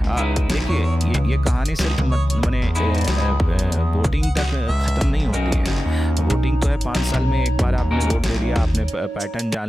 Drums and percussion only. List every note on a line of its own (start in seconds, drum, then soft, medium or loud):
0.04 snare soft
0.17 shaker medium
0.36 kick medium
0.36 closed hi-hat medium
0.50 snare loud
0.50 closed hi-hat medium
1.01 closed hi-hat medium
1.14 closed hi-hat medium
1.46 kick loud
1.46 shaker medium
1.65 closed hi-hat medium
1.79 snare loud
1.79 closed hi-hat soft
1.98 snare soft
2.30 closed hi-hat medium
2.43 kick loud
2.43 closed hi-hat medium
2.62 snare soft
2.76 shaker medium
2.94 closed hi-hat soft
2.98 closed hi-hat soft
3.01 closed hi-hat soft
3.04 snare loud
3.04 closed hi-hat medium
3.08 closed hi-hat medium
3.40 kick loud
3.59 closed hi-hat medium
3.72 closed hi-hat medium
4.04 kick loud
4.04 shaker medium
4.23 closed hi-hat medium
4.37 snare loud
4.37 closed hi-hat medium
4.88 closed hi-hat medium
5.01 kick loud
5.01 closed hi-hat medium
5.20 snare soft
5.34 shaker medium
5.52 kick medium
5.52 closed hi-hat medium
5.66 snare loud
5.66 closed hi-hat medium
6.17 closed hi-hat medium
6.30 closed hi-hat soft
6.62 kick loud
6.62 shaker medium
6.81 closed hi-hat medium
6.95 snare loud
6.95 closed hi-hat medium
7.14 snare soft
7.46 closed hi-hat medium
7.59 kick loud
7.59 closed hi-hat medium
7.78 snare soft
8.01 shaker medium
8.10 kick medium
8.10 closed hi-hat medium
8.24 snare loud
8.24 closed hi-hat medium
8.56 kick loud
8.56 snare medium
8.75 closed hi-hat medium
8.88 closed hi-hat medium
9.20 shaker medium
9.39 closed hi-hat medium